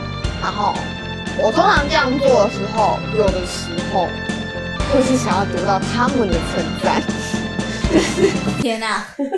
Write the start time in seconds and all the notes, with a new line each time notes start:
Already playing: D3 G3 A#3 D4 G4 A#4
0.00 G1 G2 D3 A#3 D5
0.05 D5
0.14 D5
0.23 F1 F2 F3 A3 C4 A4 C5 D5 F5, kick, snare, ride
0.32 F5
0.38 F5
0.47 F1 F3 A3 F5
0.54 F5
0.61 F5
0.68 F5
0.75 F1 F3 A3 C4 C5 A5, snare, ride
0.82 A5
0.92 A5
0.99 F1 F3 A3 A4 A5
1.06 A5
1.14 A5
1.25 F1 F3 A3 A5, snare, ride
1.34 A5
1.41 A5
1.49 B1 F3 A3 C5 A5
1.57 A5
1.66 A5
1.75 C2 C3 E3 G3 G4 C5 D5, kick, snare, ride
1.82 C5
1.89 C5
1.98 C5
2.02 C2 C3 E3 G3 C5
2.13 C5
2.19 C5
2.24 C3 E3 C4 C5 E5, snare, ride
2.28 C2 E5
2.41 E5
2.49 C3 E3 A#4 E5
2.53 C2 G3 E5
2.65 E5
2.75 C2 C3 E3 E5, snare, ride
2.82 E5
2.90 E5
2.97 C5 E5
3.03 C2 C3 E3 G3 E5
3.13 E5
3.21 E5
3.26 F1 F2 F3 A3 C4 A4 C5 D5 F5, kick, snare, ride
3.33 F5
3.41 F5
3.50 F3 A3 F5
3.54 F1 F5
3.64 F5
3.72 F5
3.78 F1 F3 A3 C4 C5 A5, snare, ride
3.86 A5
3.94 A5
4.03 F1 F3 A3 A4 A5
4.09 A5
4.18 A5
4.26 F1 F3 A3 A5, snare, ride
4.36 A5
4.42 A5
4.50 F3 A3 A5
4.55 F1 C5 A5
4.67 A5
4.77 G1 G2 G3 A#3 D5, kick, snare, crash
4.81 D3 G3 D4 A#4 D5
4.85 D5
4.92 D5
5.00 D5
5.05 G1 G2 D3 G3 A#3 D5, snare
5.15 D5
5.23 D5
5.28 G2 D3 G3 A#3 D4 C5 G5, snare, ride
5.32 G1
5.36 G5
5.45 G5
5.51 A#4 G5
5.56 G1 G2 D3 G3 A#3 G5, snare
5.68 G5
5.77 G5
5.81 G1 G2 D3 G3 A#3 G5, snare, ride
5.93 G5
6.00 G5
6.06 E1 G2 D3 G3 A#3 D5 G5, snare
6.18 G5
6.29 F1 F2 F3 C4 A4 C5 D5 F5, kick, snare
6.33 F3 A3 C4 F5
6.45 F5
6.52 F5
6.58 F1 F3 A3 F5, snare
6.68 F5
6.75 F5 A5
6.83 F1 F3 A3 C4 C5 A5, snare
6.93 A5
7.02 A5
7.08 F1 F3 A3 A4 A5, snare
7.17 A5
7.23 A5
7.32 F1 F3 A3 A5, snare
7.39 A5
7.47 A5
7.55 A5
7.59 A#1 F3 A3 C5 A5, snare
7.70 A5
7.77 A5
7.81 C2 C3 E3 G3 C5, kick, snare
7.85 E3 G4 C5 D5
7.97 C5, snare
8.05 C5, snare
8.10 C2 C3 E3 G3 C5
8.22 C5, snare
8.31 C3 E3 C4 C5 E5, snare
8.36 C2 E5
8.46 E5, snare
8.54 E5
8.59 C3